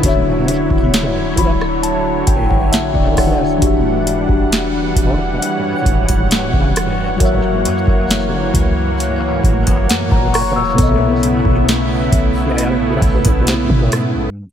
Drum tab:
HH |x-x-x-x-x-x-x-o-|x-x-x-x-x-xxx-x-|x-x-x-x-x-xxx-o-|x-x-x-x-x-xxx-x-|
SD |----o--r----o-r-|----o-------o-r-|----o-------o-r-|----o-------o-r-|
BD |o--o--o---oo-oo-|o--o--o---oo-o--|o--o--o---oo-o--|o--o--o---oo-o--|